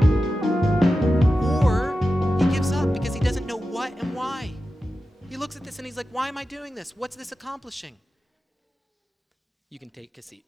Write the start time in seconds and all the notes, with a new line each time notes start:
Already playing: F#3 G#3 B3 D#4 G#4
0.01 G#3 B3 D#4 F#4 G#4 A#4, kick, closed hi-hat
0.23 closed hi-hat
0.41 F#3 G#3 B3 D#4 F4 A#4, closed hi-hat
0.62 G#1, closed hi-hat
0.81 D#4, snare, closed hi-hat
1.01 D#2 G#3 B3 D#4 F#4 A#4, closed hi-hat
1.21 F#4, kick, closed hi-hat
1.42 D#2, closed hi-hat
1.61 F#1 F#3 G#3 C#4 F4 F#4 G#4 A#4 F5, kick, closed hi-hat
1.82 closed hi-hat
2.01 F#1, closed hi-hat
2.21 G#3 C#4 F#4 A#4 F5, closed hi-hat
2.41 snare, closed hi-hat
2.62 closed hi-hat
2.80 G#3 C#4 F#4 A#4 F5
3.02 C#2, closed hi-hat
3.20 G#3 C#4 F4 F#4 A#4, kick, closed hi-hat
3.42 closed hi-hat
3.60 G#3 C#4 F4 F#4 A#4, closed hi-hat
3.83 closed hi-hat
4.02 snare, closed hi-hat
4.21 G#3 B3 D#4 F#4 A#4, closed hi-hat
4.41 G#1 G#3 B3 D#4 F#4, kick, closed hi-hat
4.63 closed hi-hat
4.81 G#1 G#3 B3 D#4 F#4 A#4, kick, closed hi-hat
5.02 closed hi-hat
5.21 G#1, snare, closed hi-hat
5.41 G#3 B3 D#4 F#4 A#4, closed hi-hat
5.61 snare, closed hi-hat
5.83 closed hi-hat
6.01 G#3 B3 D#4 F#4 A#4, closed hi-hat
6.21 F#1, closed hi-hat
6.41 G#3 B3 D#4 F#4 A#4, kick, closed hi-hat
6.62 closed hi-hat
6.80 G#3 B3 D#4 F#4 A#4, closed hi-hat
7.01 G#1, closed hi-hat
7.21 snare, closed hi-hat
7.41 D#2 G#3 B3 D#4 F#4 A#4, closed hi-hat
7.61 F#1, kick, closed hi-hat
7.81 D#2, closed hi-hat